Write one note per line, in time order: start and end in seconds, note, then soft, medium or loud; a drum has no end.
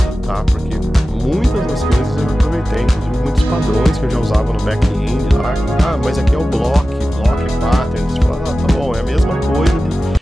0.00 3.33 D#3 medium
0.00 1.42 F#3 medium
0.00 1.42 A#3 medium
0.00 1.42 F#4 medium
0.00 1.42 A#4 medium
0.11 0.22 D#1 medium
0.11 closed hi-hat medium
0.23 0.34 D#1 medium
0.23 closed hi-hat medium
0.35 0.46 D#1 medium
0.35 closed hi-hat medium
0.48 0.58 D#1 loud
0.48 kick loud
0.48 closed hi-hat loud
0.59 0.70 D#1 medium
0.59 closed hi-hat medium
0.71 0.82 D#1 loud
0.71 closed hi-hat medium
0.82 0.94 D#1 medium
0.82 closed hi-hat medium
0.95 1.06 D#2 loud
0.95 kick loud
0.95 snare loud
0.95 clap loud
0.95 closed hi-hat medium
1.08 1.18 D#1 medium
1.08 closed hi-hat medium
1.20 1.30 D#1 medium
1.20 closed hi-hat medium
1.32 1.43 C#2 medium
1.32 closed hi-hat medium
1.44 1.55 G#1 loud
1.44 3.35 G#3 medium
1.44 3.35 B3 medium
1.44 1.77 B3 medium
1.44 1.77 D#4 medium
1.44 3.36 G#4 medium
1.44 1.77 G#4 medium
1.44 3.35 B4 medium
1.44 1.77 D#5 medium
1.44 kick loud
1.44 closed hi-hat medium
1.56 1.67 D#1 medium
1.56 closed hi-hat medium
1.68 1.79 D#1 medium
1.68 closed hi-hat medium
1.80 1.91 D#1 medium
1.80 2.03 B3 medium
1.80 2.03 D#4 medium
1.80 2.03 G#4 medium
1.80 2.03 D#5 loud
1.80 snare soft
1.80 closed hi-hat medium
1.93 2.03 G#1 loud
1.93 kick loud
1.93 snare loud
1.93 clap loud
1.93 closed hi-hat medium
2.04 2.15 G#1 medium
2.04 closed hi-hat medium
2.17 2.27 G#1 loud
2.17 closed hi-hat medium
2.29 2.39 G#1 medium
2.29 closed hi-hat medium
2.40 2.51 G#1 loud
2.40 kick loud
2.40 closed hi-hat medium
2.52 2.64 G#1 medium
2.52 closed hi-hat soft
2.65 2.76 G#1 loud
2.65 closed hi-hat medium
2.77 2.88 G#1 medium
2.77 closed hi-hat medium
2.89 3.00 G#1 loud
2.89 kick loud
2.89 snare loud
2.89 clap loud
2.89 closed hi-hat medium
3.01 3.12 G#1 medium
3.01 closed hi-hat medium
3.13 3.24 G#1 medium
3.13 closed hi-hat medium
3.25 3.36 G#1 medium
3.25 closed hi-hat medium
3.37 3.48 G#1 loud
3.37 5.29 D#3 medium
3.37 10.17 G#3 medium
3.37 3.71 B3 medium
3.37 5.29 B3 medium
3.37 3.71 D#4 medium
3.37 7.21 G#4 medium
3.37 3.71 G#4 medium
3.37 5.29 B4 medium
3.37 3.71 D#5 medium
3.37 kick loud
3.37 closed hi-hat medium
3.37 crash loud
3.50 3.60 G#1 medium
3.50 closed hi-hat medium
3.62 3.72 G#1 loud
3.62 closed hi-hat medium
3.74 3.85 G#1 medium
3.74 3.96 B3 medium
3.74 3.96 D#4 medium
3.74 3.96 G#4 medium
3.74 3.96 D#5 loud
3.74 closed hi-hat medium
3.86 3.97 G#1 loud
3.86 kick loud
3.86 snare loud
3.86 clap loud
3.86 closed hi-hat medium
3.98 4.09 G#1 medium
3.98 closed hi-hat soft
4.10 4.21 G#1 medium
4.10 closed hi-hat loud
4.22 4.33 G#1 medium
4.22 closed hi-hat medium
4.34 4.45 G#1 loud
4.34 kick loud
4.34 closed hi-hat medium
4.46 4.57 G#1 medium
4.46 closed hi-hat soft
4.58 4.69 G#1 loud
4.58 closed hi-hat medium
4.71 4.81 G#1 medium
4.71 closed hi-hat medium
4.82 4.93 G#2 loud
4.82 kick loud
4.82 snare loud
4.82 clap loud
4.82 closed hi-hat medium
4.94 5.05 G#1 medium
4.94 closed hi-hat soft
5.07 5.18 G#1 medium
5.07 closed hi-hat loud
5.19 5.30 F#1 medium
5.19 closed hi-hat medium
5.31 5.42 C#2 loud
5.31 7.23 F3 medium
5.31 5.64 C#4 medium
5.31 7.23 C#4 medium
5.31 5.64 F4 medium
5.31 5.64 G#4 medium
5.31 7.23 C#5 medium
5.31 5.64 F5 medium
5.31 kick loud
5.31 closed hi-hat medium
5.43 5.54 G#1 medium
5.43 closed hi-hat soft
5.55 5.66 G#1 medium
5.55 closed hi-hat medium
5.67 5.78 G#1 medium
5.67 5.90 C#4 medium
5.67 5.90 F4 medium
5.67 5.90 G#4 medium
5.67 5.90 F5 loud
5.67 closed hi-hat medium
5.79 5.90 C#2 loud
5.79 kick loud
5.79 snare loud
5.79 clap loud
5.79 closed hi-hat medium
5.92 6.02 C#2 medium
5.92 closed hi-hat soft
6.03 6.14 C#2 loud
6.03 closed hi-hat loud
6.16 6.26 C#2 medium
6.16 closed hi-hat medium
6.27 6.38 C#2 loud
6.27 kick loud
6.27 closed hi-hat medium
6.40 6.51 C#2 medium
6.40 closed hi-hat soft
6.52 6.63 C#2 loud
6.52 closed hi-hat loud
6.64 6.75 C#2 medium
6.64 closed hi-hat medium
6.75 6.87 C#2 loud
6.75 kick loud
6.75 snare loud
6.75 clap loud
6.75 closed hi-hat medium
6.88 6.99 C#2 medium
6.88 closed hi-hat soft
7.00 7.11 C#2 medium
7.00 closed hi-hat medium
7.12 7.23 C#2 medium
7.12 closed hi-hat medium
7.24 7.36 E1 loud
7.24 9.16 E3 medium
7.24 7.58 B3 medium
7.24 9.16 B3 medium
7.24 7.58 E4 medium
7.24 7.58 G#4 medium
7.24 10.17 G#4 medium
7.24 9.16 B4 medium
7.24 7.58 E5 medium
7.24 kick loud
7.24 closed hi-hat medium
7.37 7.47 E1 medium
7.37 closed hi-hat soft
7.49 7.59 E1 loud
7.49 closed hi-hat loud
7.61 7.72 E1 medium
7.61 7.83 B3 medium
7.61 7.83 E4 medium
7.61 7.83 G#4 medium
7.61 7.83 E5 loud
7.61 closed hi-hat medium
7.73 7.84 E1 loud
7.73 kick loud
7.73 snare loud
7.73 clap medium
7.73 closed hi-hat medium
7.84 7.96 E1 medium
7.84 closed hi-hat soft
7.96 8.08 E1 medium
7.96 closed hi-hat loud
8.09 8.20 E1 medium
8.09 closed hi-hat medium
8.21 8.32 E1 loud
8.21 kick loud
8.21 closed hi-hat medium
8.33 8.44 E1 medium
8.33 closed hi-hat soft
8.45 8.56 E1 loud
8.45 closed hi-hat loud
8.58 8.68 E1 medium
8.58 closed hi-hat medium
8.69 8.80 E2 loud
8.69 kick loud
8.69 snare loud
8.69 clap loud
8.69 closed hi-hat medium
8.82 8.93 E1 medium
8.82 closed hi-hat medium
8.94 9.05 E1 medium
8.94 closed hi-hat loud
9.06 9.17 B1 medium
9.06 closed hi-hat medium
9.18 9.29 F#1 loud
9.18 10.17 F#3 medium
9.18 9.52 A#3 medium
9.18 10.17 A#3 medium
9.18 10.17 C#4 medium
9.18 9.52 F#4 medium
9.18 9.52 G#4 medium
9.18 9.52 C#5 medium
9.18 kick loud
9.18 closed hi-hat medium
9.30 9.41 C#2 medium
9.30 closed hi-hat soft
9.42 9.53 C#2 medium
9.42 closed hi-hat loud
9.54 9.65 C#2 medium
9.54 9.77 A#3 medium
9.54 9.77 F#4 medium
9.54 9.77 G#4 medium
9.54 9.77 C#5 loud
9.54 closed hi-hat medium
9.66 9.77 F#1 loud
9.66 kick loud
9.66 snare loud
9.66 clap loud
9.66 closed hi-hat medium
9.79 9.89 F#1 medium
9.79 closed hi-hat soft
9.91 10.01 F#1 loud
9.91 closed hi-hat medium
10.02 10.14 F#1 medium
10.02 closed hi-hat medium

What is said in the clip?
tá? Porque muitas das coisas eu aproveitei, inclusive muitos padrões que eu já usava no back-end lá, que, ah, mas aqui é o block, block pattern, você fala, ah, tá bom, é a mesma coisa de